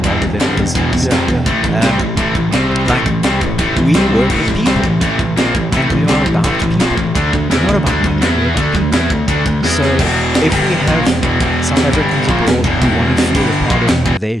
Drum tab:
CC |--------|--------|--------|x-------|
RD |b-b-b-b-|b-b-b-b-|b-b-b-b-|--b-b-b-|
SD |--o---o-|--o---o-|--o---o-|--o---o-|
BD |oo-ooo-o|oo-ooo--|oo-ooo--|oo-ooo-o|

CC |--------|--------|--------|x-xxx-x-|
RD |b-b-b-b-|b-b-b-b-|b-b-b---|--------|
SD |--o---o-|--o---o-|--o---oo|--o---o-|
BD |oo-ooo-o|oo-ooo--|oo-ooo--|o--o-o-o|

CC |x-x-x-x-|x-xxx-x-|
RD |--------|--------|
SD |--o---o-|--o---o-|
BD |o--o-o-o|o--o-o-o|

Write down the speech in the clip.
rather than a business. Yeah. Yeah. Um, like, we work with people and we are about people. We're not about money, we're about people. So, if we have South Africans abroad who want to feel a part of their